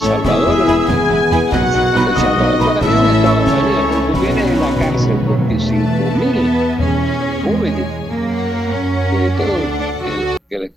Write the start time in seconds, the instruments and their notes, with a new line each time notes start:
Already playing: trombone section E3 A3, french horn section C#4, clarinet E4, cor anglais A4, trumpet A4, violin section C#5, flute section C#6
0.03 double bass section A1, cello section A2, viola section A3 C#4, violin section E4 A4, snare
0.24 double bass section E1, cello section E2, trombone section E3 B3, viola section G#3 B3, french horn section E4, violin section E4 B4 E5, trumpet G#4, flute section E6, concert bass drum, snare, crash
0.46 double bass section E1, cello section E2, viola section G#3 B3, violin section E4 B4
0.67 double bass section E1, cello section E2, viola section G#3 B3, violin section E4 B4, clarinet E4, cor anglais G#4, snare
0.88 double bass section E1, cello section E2, viola section G#3 B3, violin section E4 B4 G#5, french horn section G#4, flute section G#6, concert bass drum, snare
1.09 double bass section E1, cello section E2, viola section G#3 B3, violin section E4 B4
1.31 double bass section E1, cello section E2, viola section G#3 B3, clarinet E4, violin section E4 B4, cor anglais G#4, snare
1.52 double bass section B1, timpani B2, cello section B2, trombone section D#3, viola section F#3 B3, violin section D#4 D#5 F#5, trumpet F#4, french horn section F#4, flute section F#6, concert bass drum, snare
1.74 double bass section B1, cello section B2, viola section F#3 B3, violin section D#4 D#5
1.95 double bass section B1, cello section B2, viola section F#3 B3, violin section D#4 D#5, clarinet D#4, cor anglais B4, snare
2.17 double bass section B1, cello section B2, viola section F#3 B3, violin section D#4 D#5, french horn section D#4, flute section D#6, concert bass drum, snare
2.38 double bass section B1, cello section B2, viola section F#3 B3, violin section D#4 D#5
2.59 double bass section B1, cello section B2, viola section F#3 B3, clarinet D#4, violin section D#4 D#5, cor anglais B4, snare
2.81 double bass section A1, cello section A2, trombone section E3 C#4, viola section A3 C#4, violin section E4 C#5 E5, french horn section E4, trumpet A4, flute section E6, concert bass drum, snare
3.25 clarinet E4, cor anglais C#5, snare
3.46 double bass section C#2, cello section C#3, viola section A3 C#4, french horn section C#4, violin section E4 C#5, flute section C#6, concert bass drum, snare
3.91 clarinet E4, cor anglais C#5, snare
4.13 double bass section B1, timpani B2, cello section B2, trombone section D#3, viola section F#3 C#4, french horn section B3, violin section D#4 B4 C#5, trumpet F#4, flute section B5, concert bass drum, snare
4.22 timpani B2
4.30 timpani B2
4.37 timpani B2
4.45 timpani B2
4.52 timpani B2
4.58 timpani B2, clarinet D#4, cor anglais C#5
4.68 timpani B2
4.76 timpani B2
4.81 timpani B2, viola section F#3, concert bass drum, snare
4.91 timpani B2
4.99 timpani B2
5.05 timpani B2, viola section G#3
5.15 timpani B2
5.23 timpani B2, clarinet D#4, cor anglais C#5
5.27 cello section F#3, viola section A3
5.31 timpani B2
5.38 timpani B2
5.49 double bass section E2, timpani E2, cello section A3
5.71 viola section B4, violin section E5 A5
6.14 double bass section E2, cello section B3
6.36 viola section B4, violin section E5 A5
6.79 double bass section E2, timpani E2, cello section C#4, viola section G#4, violin section C#5 G#5
7.00 viola section G#4, violin section C#5 G#5
7.44 double bass section E2, cello section G#3
7.65 viola section G#4, violin section C#5 G#5
7.87 cello section G#3
8.08 double bass section F#2, cello section A#3
8.29 viola section A#4, violin section C#5 F#5
8.72 double bass section F#2, cello section C#4
8.93 viola section A#4, violin section C#5 F#5
9.36 double bass section D2, cello section D4, viola section A4, violin section D5 F#5
9.57 viola section A4, violin section D5 F#5
9.80 cello section D4
10.01 double bass section D2, cello section F#4
10.22 viola section A4, violin section D5 F#5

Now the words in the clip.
Salvador, El Salvador para mí es un estado fallido. Cuando tú tienes en la cárcel 25 mil jóvenes, que todos, que